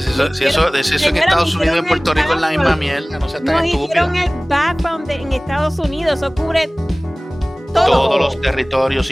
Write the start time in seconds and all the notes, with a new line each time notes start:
0.06 F#1 A3 C#4 E4 F#4 G#4 A4, kick, closed hi-hat, tambourine
0.22 muted clean electric guitar stroke, closed hi-hat
0.33 F#3, muted clean electric guitar stroke, closed hi-hat, tambourine
0.47 F#1 A3 C#4 E4 G#4 A4, closed hi-hat
0.59 muted clean electric guitar stroke, kick, snare, tambourine
0.73 A3 C#4 E4 G#4 A4, closed hi-hat
0.84 F#1 F#3 C#4 E4 B4, closed hi-hat, tambourine
1.00 A3 E4 G#4, muted clean electric guitar stroke, closed hi-hat, tambourine
1.11 E4 G#4, muted clean electric guitar stroke, kick, snare, tambourine
1.25 F#1 F#3 C#4 E4 A4, snare
1.37 F#2 E4 G#4, muted clean electric guitar stroke, tambourine
1.52 muted clean electric guitar stroke, snare, tambourine
1.63 E4 G#4, muted clean electric guitar stroke, kick, snare, tambourine
1.78 F#3, muted clean electric guitar stroke, tambourine
1.90 F#1 C#4 E4 G#4 A4, snare
2.04 muted clean electric guitar stroke, snare, tambourine
2.16 E1 G#3 B3 D4 F#4 G#4, kick, closed hi-hat, tambourine
2.31 muted clean electric guitar stroke, closed hi-hat
2.43 E3, muted clean electric guitar stroke, closed hi-hat, tambourine
2.57 E2 G#3 B3 D4 F#4 B4, closed hi-hat, tambourine
2.69 E2 G#4, muted clean electric guitar stroke, kick, snare, tambourine
2.83 G#3 B3 D4 F#4 G#4, closed hi-hat
2.94 E3 B3 D4 B4, closed hi-hat, tambourine
3.09 E1 G#3 D4 F#4, muted clean electric guitar stroke, closed hi-hat
3.20 D4 F#4 G#4, muted clean electric guitar stroke, kick, closed hi-hat, tambourine
3.36 E3 B3 D4 B4, closed hi-hat
3.47 E1 D4 F#4, muted clean electric guitar stroke, closed hi-hat, tambourine
3.62 muted clean electric guitar stroke, closed hi-hat, tambourine
3.73 D4 F#4, muted clean electric guitar stroke, kick, snare, tambourine
3.88 E3, muted clean electric guitar stroke, closed hi-hat, tambourine
4.00 E2 B3 D4 E4 F#4 G#4, open hi-hat
4.14 B3 D4 B4, closed hi-hat, tambourine
4.25 E1 G#3 B3 D4 E4 F#4 G#4, kick, closed hi-hat, tambourine
4.41 muted clean electric guitar stroke, closed hi-hat
4.53 E3, muted clean electric guitar stroke, closed hi-hat, tambourine
4.66 E1 G#3 B3 D4 F#4 G#4, closed hi-hat
4.79 muted clean electric guitar stroke, kick, snare, tambourine
4.93 G#3 D4 F#4 G#4, closed hi-hat
4.97 B3
5.05 E1 E3 B3 D4 B4, closed hi-hat, tambourine
5.19 G#3 D4 F#4, muted clean electric guitar stroke, closed hi-hat
5.31 D4 F#4, muted clean electric guitar stroke, kick, closed hi-hat, tambourine
5.46 E1 E3 B3 D4 G#4, closed hi-hat
5.57 E2 D4 F#4, muted clean electric guitar stroke, closed hi-hat, tambourine
5.73 muted clean electric guitar stroke, closed hi-hat
5.83 G#1 D4 F#4, muted clean electric guitar stroke, kick, snare, tambourine
5.99 E3 B3 D4 G#4, closed hi-hat, tambourine
6.10 D#1 B3 D4 F#4 G#4, open hi-hat
6.25 muted clean electric guitar stroke, closed hi-hat, tambourine
6.36 E1 G#3 B3 D4 F#4 G#4, kick, closed hi-hat, tambourine
6.51 muted clean electric guitar stroke, closed hi-hat
6.63 E3, muted clean electric guitar stroke, closed hi-hat, tambourine
6.77 E2 G#3 B3 D4 F#4 B4, closed hi-hat, tambourine
6.89 E2 E4, muted clean electric guitar stroke, kick, snare, tambourine
7.04 G#3 B3 D4 F#4 G#4, closed hi-hat
7.16 E3 B3 D4 F#4 B4, closed hi-hat, tambourine
7.30 E1 G#3 D4 F#4, muted clean electric guitar stroke, closed hi-hat, tambourine
7.41 D4 F#4 G#4, muted clean electric guitar stroke, kick, closed hi-hat, tambourine
7.56 E3 B3 D4 B4, closed hi-hat
7.67 E1 D4 F#4, muted clean electric guitar stroke, closed hi-hat, tambourine
7.82 muted clean electric guitar stroke, closed hi-hat, tambourine
7.94 E2, muted clean electric guitar stroke, kick, snare, tambourine
8.09 G#3 D4 F#4, muted clean electric guitar stroke, snare, closed hi-hat, tambourine
8.19 E1 B3 D4 G#4, open hi-hat
8.34 D#1 E3 B3 D4 B4, closed hi-hat, tambourine
8.46 E1 G#3 B3 D4 F#4 G#4, kick, closed hi-hat, tambourine
8.61 muted clean electric guitar stroke, closed hi-hat
8.72 E3, muted clean electric guitar stroke, closed hi-hat, tambourine
8.87 E1 G#3 B3 D4 F#4 G#4, closed hi-hat, tambourine
8.99 muted clean electric guitar stroke, kick, snare, tambourine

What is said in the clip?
si eso, si eso, si eso en señora, Estados Unidos y en Puerto Rico es la misma mierda, no seas tan Nos estúpida. hicieron el background de- en Estados Unidos, eso cubre todo. Todos los territorios,